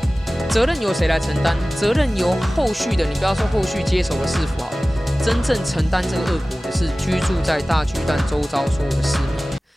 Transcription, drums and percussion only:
0.03 kick, closed hi-hat, ride, shaker
0.16 ride, shaker
0.27 snare, open hi-hat, ride, shaker
0.40 closed hi-hat, shaker
0.51 kick, snare, clap, closed hi-hat, ride, shaker
0.63 closed hi-hat, ride, shaker
0.75 open hi-hat, ride, shaker
0.88 snare, closed hi-hat, shaker
0.99 kick, closed hi-hat, ride, shaker
1.12 shaker
1.23 open hi-hat, ride, shaker
1.36 closed hi-hat, shaker
1.47 kick, snare, clap, closed hi-hat, ride, shaker
1.60 snare, shaker
1.71 open hi-hat, ride, shaker
1.84 closed hi-hat, shaker
1.95 kick, closed hi-hat, open hi-hat, shaker
2.08 shaker
2.19 snare, open hi-hat, ride, shaker
2.32 closed hi-hat, shaker
2.43 kick, snare, clap, closed hi-hat, ride, shaker
2.56 closed hi-hat, ride, shaker
2.67 open hi-hat, ride, shaker
2.80 closed hi-hat, shaker
2.91 kick, closed hi-hat, ride, shaker
3.04 snare, shaker
3.15 open hi-hat, ride, shaker
3.28 closed hi-hat, shaker
3.38 kick, snare, clap, closed hi-hat, ride, shaker
3.52 closed hi-hat, shaker
3.63 open hi-hat, ride, shaker
3.76 closed hi-hat, shaker
3.87 kick, closed hi-hat, ride, shaker
4.00 ride, shaker
4.11 snare, open hi-hat, ride, shaker
4.24 closed hi-hat, shaker
4.35 kick, snare, clap, closed hi-hat, ride, shaker
4.48 closed hi-hat, ride, shaker
4.59 open hi-hat, ride, shaker
4.72 snare, closed hi-hat, shaker
4.83 kick, closed hi-hat, ride, shaker
4.96 shaker
5.07 open hi-hat, ride, shaker
5.20 closed hi-hat, shaker
5.31 kick, snare, clap, closed hi-hat, ride, shaker
5.43 snare, shaker
5.55 open hi-hat, ride, shaker
5.68 closed hi-hat, shaker
5.79 kick, closed hi-hat, open hi-hat, shaker
5.92 shaker
6.03 snare, open hi-hat, ride, shaker
6.16 closed hi-hat, shaker
6.27 kick, snare, clap, closed hi-hat, ride, shaker
6.40 closed hi-hat, ride, shaker
6.51 open hi-hat, ride, shaker
6.64 closed hi-hat, shaker
6.75 kick, closed hi-hat, ride, shaker
6.88 snare, shaker
6.99 open hi-hat, ride, shaker
7.12 closed hi-hat, shaker
7.23 kick, snare, clap, closed hi-hat, ride, shaker
7.36 shaker
7.46 open hi-hat, ride, shaker
7.60 closed hi-hat, shaker
7.71 kick, closed hi-hat, ride, shaker
7.84 ride, shaker
7.95 snare, open hi-hat, ride, shaker
8.08 closed hi-hat, shaker
8.18 kick, snare, clap, closed hi-hat, ride, shaker
8.32 closed hi-hat, ride, shaker
8.43 open hi-hat, ride, shaker
8.55 snare, closed hi-hat, shaker
8.67 kick, closed hi-hat, ride, shaker
8.80 shaker
8.91 open hi-hat, ride, shaker
9.04 closed hi-hat, shaker
9.15 kick, snare, clap, closed hi-hat, ride, shaker
9.28 snare, shaker
9.38 snare, open hi-hat, ride, shaker
9.52 snare, closed hi-hat, ride, shaker

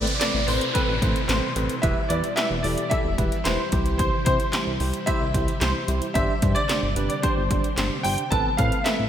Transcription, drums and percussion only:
0.07 closed hi-hat
0.21 snare, clap, closed hi-hat
0.48 open hi-hat
0.61 closed hi-hat
0.75 kick, closed hi-hat
1.02 kick, closed hi-hat
1.16 closed hi-hat
1.29 snare, clap, closed hi-hat
1.56 closed hi-hat
1.70 closed hi-hat
1.83 kick, closed hi-hat
2.10 closed hi-hat
2.24 closed hi-hat
2.37 snare, clap, closed hi-hat
2.64 open hi-hat
2.78 closed hi-hat
2.91 kick, closed hi-hat
3.18 kick, closed hi-hat
3.32 closed hi-hat
3.45 snare, clap, closed hi-hat
3.72 kick, closed hi-hat
3.86 closed hi-hat
3.99 kick, closed hi-hat
4.26 kick, closed hi-hat
4.40 closed hi-hat
4.53 snare, clap, closed hi-hat
4.80 open hi-hat
4.94 closed hi-hat
5.07 kick, closed hi-hat
5.34 kick, closed hi-hat
5.48 closed hi-hat
5.61 snare, clap, closed hi-hat
5.88 closed hi-hat
6.02 closed hi-hat
6.15 kick, closed hi-hat
6.42 kick, closed hi-hat
6.56 closed hi-hat
6.69 snare, clap, closed hi-hat
6.96 closed hi-hat
7.10 closed hi-hat
7.23 kick, closed hi-hat
7.51 kick, closed hi-hat
7.64 closed hi-hat
7.78 snare, clap, closed hi-hat
8.04 open hi-hat
8.18 closed hi-hat
8.32 kick, closed hi-hat
8.59 kick, closed hi-hat
8.72 closed hi-hat
8.86 snare, clap, closed hi-hat

